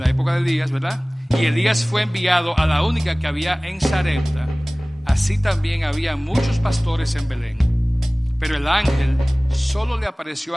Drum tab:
HH |xxxxxxxxxxxx|xxxxxxxxxxxx|
SD |---o-----o--|---o-----o--|
BD |o-----o-----|o-----o-----|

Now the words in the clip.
la época de Elías, ¿verdad? Y Elías fue enviado a la única que había en Sarepta, así también había muchos pastores en Belén. Pero el ángel solo le apareció